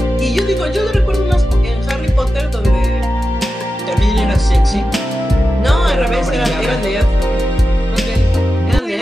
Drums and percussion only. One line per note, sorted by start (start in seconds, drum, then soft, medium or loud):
0.00 closed hi-hat soft
0.19 closed hi-hat soft
0.37 finger snap loud
0.37 closed hi-hat medium
0.57 closed hi-hat soft
0.75 closed hi-hat medium
0.93 kick medium
0.93 closed hi-hat soft
1.14 closed hi-hat medium
1.32 kick loud
1.32 closed hi-hat soft
1.51 kick medium
1.51 closed hi-hat medium
1.89 finger snap loud
1.89 closed hi-hat medium
2.08 kick medium
2.08 closed hi-hat medium
2.27 closed hi-hat soft
2.40 closed hi-hat medium
2.52 closed hi-hat medium
2.65 kick loud
2.65 closed hi-hat medium
2.84 closed hi-hat medium
3.03 closed hi-hat soft
3.22 closed hi-hat soft
3.41 snare loud
3.41 closed hi-hat medium
3.60 cross-stick medium
3.60 closed hi-hat soft
3.79 closed hi-hat medium
3.97 kick medium
3.97 closed hi-hat soft
4.18 closed hi-hat medium
4.35 kick loud
4.35 closed hi-hat soft
4.54 kick loud
4.54 closed hi-hat medium
4.92 snare loud
4.92 closed hi-hat medium
5.11 closed hi-hat medium
5.30 kick medium
5.30 closed hi-hat medium
5.68 kick loud
5.68 closed hi-hat medium
5.88 closed hi-hat medium
6.07 closed hi-hat soft
6.26 closed hi-hat soft
6.45 snare medium
6.45 closed hi-hat medium
6.64 cross-stick medium
6.64 closed hi-hat soft
6.83 closed hi-hat medium
7.01 kick loud
7.01 closed hi-hat soft
7.22 closed hi-hat medium
7.40 closed hi-hat soft
7.58 kick medium
7.58 closed hi-hat medium
7.96 snare loud
7.96 closed hi-hat medium
8.15 kick loud
8.15 closed hi-hat medium
8.34 closed hi-hat medium
8.73 kick loud
8.73 closed hi-hat medium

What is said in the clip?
Y yo digo, yo lo recuerdo más en Harry Potter, donde... También era sexy. No, al no revés, era, era nerd. Más bien, era nerd.